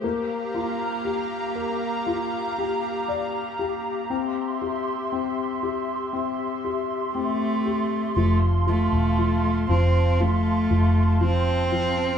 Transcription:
Already playing: G4
0.04 A#3 F5 A#5
0.54 F4
1.05 G4
1.56 A#4
2.07 F4
2.58 G4
3.08 D5
3.59 G4
4.10 C4 E5 C6
4.62 G4
5.12 C4
5.63 G4
6.13 C4
6.65 G4
7.15 A3 C4
7.65 G4
8.16 F1 F3 A3 F5 A5
8.67 F3 A3
8.92 E1
9.18 F3
9.69 F1 F3 C4
10.20 F3 A3
10.70 F1 F3
11.21 F3 C4
11.72 F3

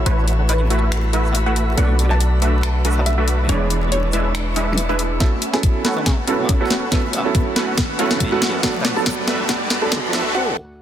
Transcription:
Already playing: E3 A3 B3 C#4 F#4
0.06 A1 A3 E4 F#4 B4 C#5, closed hi-hat
0.28 closed hi-hat
0.49 B4, closed hi-hat
0.70 A3 E4 F#4 B4 E5, closed hi-hat
0.92 finger snap, closed hi-hat
1.13 A3 E4 F#4 B4 E5, closed hi-hat
1.35 closed hi-hat
1.46 A3 E4 F#4 B4 E5 F#5
1.56 closed hi-hat
1.76 B1 F#3 A3 B3 D4 F#4 B4 D5 F#5, closed hi-hat
1.80 A4
1.99 closed hi-hat
2.11 A5
2.20 closed hi-hat
2.42 A3 D4 F#4 B4 E5, closed hi-hat
2.63 A5, finger snap, closed hi-hat
2.85 A3 D4 F#4 B4 E5, closed hi-hat
3.06 E5, closed hi-hat
3.18 A3 D4 F#4 B4 E5
3.28 closed hi-hat
3.47 E1 E3 G#3 B3 D4 E4 B4 C#5 D5, closed hi-hat
3.51 G#4
3.70 closed hi-hat
3.92 C#5, closed hi-hat
4.13 G#3 D4 E4 B4 E5, closed hi-hat
4.35 finger snap, closed hi-hat
4.56 G#3 D4 E4 B4 E5, closed hi-hat
4.78 closed hi-hat
4.89 G#3 D4 E4 B4 E5
4.99 closed hi-hat
5.19 F#3 A3 B3 C#4 E4 F#4 A4 E5, kick, snare, closed hi-hat, riser
5.42 closed hi-hat
5.53 F#3 B3 C#4 E4 G#4 A4 G#5, snare
5.63 kick, closed hi-hat
5.84 F#3 A3 B3 C#4 E4 F#4 A4 B4 F#5, snare, closed hi-hat
6.06 G#4 G#5, kick, snare, closed hi-hat
6.27 F#3 A3 B3 C#4 E4 F#4 A4 B4 F#5, closed hi-hat
6.49 C#4 C#5, kick, closed hi-hat
6.60 F#3 A3 B3 C#4 E4 F#4 A4 B4 F#5
6.70 snare, closed hi-hat
6.91 F#3 A3 B3 C#4 E4 F#4 A4 B4 E5, kick, snare, closed hi-hat
7.13 closed hi-hat
7.24 F#3 B3 C#4 E4 A4
7.35 B3 B4, kick, closed hi-hat
7.55 F#3 A3 B3 C#4 E4 F#4 A4 B4 F#5, snare, closed hi-hat
7.78 kick, snare, closed hi-hat
7.98 F#3 A3 B3 C#4 E4 F#4 A4 B4 F#5, closed hi-hat
8.11 snare
8.20 kick, closed hi-hat
8.31 F#3 A3 B3 C#4 E4 F#4 A4 B4 F#5
8.42 snare, closed hi-hat
8.62 F#3 A3 B3 D4 F#4 A4 B4 D5 F#5, kick, snare, closed hi-hat
8.85 snare, closed hi-hat
8.95 F#3 A3 B3 D4 A4 A5
9.06 kick, snare, closed hi-hat
9.26 F#3 A3 B3 D4 F#4 A4 B4 E5, snare, closed hi-hat
9.48 F#3 A3 B3 D4 F#4 A4 B4 D5 F#5, kick, snare, closed hi-hat
9.70 snare, closed hi-hat
9.81 F#3 A3 B3 D4 A4 A5
9.92 kick, snare, closed hi-hat
10.12 F#3 A3 B3 D4 F#4 A4 B4 E5, snare, closed hi-hat
10.35 F#4 F#5

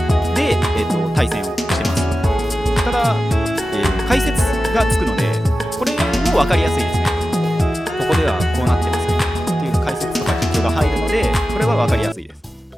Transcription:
Already playing: E3 F#4 G#4 D#5
0.09 E2 E3 E4 F#4 G#4 D#5, kick, shaker
0.25 high conga, shaker
0.36 cross-stick, shaker
0.51 E2 F#4 G#4 D#5, high conga, shaker
0.63 kick, clap, shaker
0.78 high conga, shaker
0.90 E3 F#4 G#4 D#5, shaker
1.16 F#4 G#4 D#5, kick, shaker
1.32 cross-stick, shaker
1.43 shaker
1.58 F#4 G#4 D#5, snare, shaker
1.70 D3 E3 C#4 E4 F#4 G#4 E5, kick, clap, low conga, shaker
1.85 E2, snare, shaker
1.97 E2 F#4 G#4 D5, snare, low conga, shaker
2.12 high conga, shaker
2.23 A1 E3 A3 C#4 E4 G#4 A4 B4 C#5, kick, shaker
2.39 high conga, shaker
2.50 G#4, shaker
2.65 A1 G#4 A4 C#5, high conga, shaker
2.77 kick, clap, shaker
2.92 high conga, shaker
3.04 A2 G#4 A4 C#5, shaker
3.31 E4 G#4 A4 C#5, kick, shaker
3.46 shaker
3.58 F#4, cross-stick, shaker
3.72 G#4 A4 C#5, shaker
3.84 A1, kick, clap, low conga, shaker
3.99 cross-stick, shaker
4.11 G#1 F#4, low conga, shaker
4.26 high conga, shaker
4.37 A1 A3 E4 G#4 A4 B4 C5 C#5 G#5, kick, shaker
4.47 C#5
4.53 high conga, shaker
4.65 cross-stick, shaker
4.79 A1 G#4 A4 C#5, high conga, shaker
4.92 kick, shaker
5.07 high conga, shaker
5.18 A2 G#4 A4 C#5, cross-stick, shaker
5.33 shaker
5.45 G#4 A4 C#5, kick, shaker
5.60 cross-stick, shaker
5.72 shaker
5.87 G#4 A4 C#5, snare, shaker
5.99 F3 F4 G4 A4 E5, kick, clap, low conga, shaker
6.13 F1, snare, shaker
6.25 F1 G4 A4 E5, snare, low conga, shaker
6.40 high conga, shaker
6.51 E2 E3 E4 F#4 G#4 D5 D#5, kick, shaker
6.61 D#5
6.67 high conga, shaker
6.79 G#4, shaker
6.94 E2 F#4 G#4 D#5, high conga, shaker
7.06 kick, clap, shaker
7.21 high conga, shaker
7.33 E3 F#4 G#4 D#5, shaker
7.59 E4 F#4 G#4 D#5, kick, shaker
7.75 shaker
7.86 F#4, cross-stick, shaker
8.01 F#4 G#4 D#5, shaker
8.13 E2, kick, clap, low conga, shaker
8.28 cross-stick, shaker
8.40 D#2 F#4, low conga, shaker
8.55 high conga, shaker
8.61 B4
8.66 E2 E3 E4 F#4 G#4 B4 D#5, kick, shaker
8.82 high conga, shaker
8.93 cross-stick, shaker
9.08 E2 F#4 G#4 D#5, high conga, shaker
9.20 kick, clap, shaker
9.35 high conga, shaker
9.47 E3 F#4 G#4 D#5, shaker
9.74 F#4 G#4 D#5, kick, shaker
9.89 cross-stick, shaker
10.00 E3 E4 F#4 G#4 D#5, shaker
10.15 F#4 G#4 D#5, snare, shaker
10.27 E3 D4 E4 F#4 G#4 D5, kick, clap, low conga, shaker
10.42 E2, snare, shaker
10.54 E2 F#4 G#4 D5, snare, low conga, shaker
10.69 high conga, shaker
10.80 A1 E3 A3 C#4 E4 G#4 A4 B4 C#5, kick, shaker
10.96 high conga, shaker
11.08 G#4, shaker
11.22 A1 G#4 A4 C#5, high conga, shaker
11.34 kick, clap, shaker
11.49 high conga, shaker
11.61 A2 G#4 A4 C#5, shaker
11.88 E4 G#4 A4 C#5, kick, shaker
12.03 shaker

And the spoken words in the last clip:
で、えっと対戦をしてます。ただ、えー解説がつくのでこれも分かりやすいですね。ここではこうなってますみたいなっていうの解説とか実況が入るのでこれは分かりやすいです。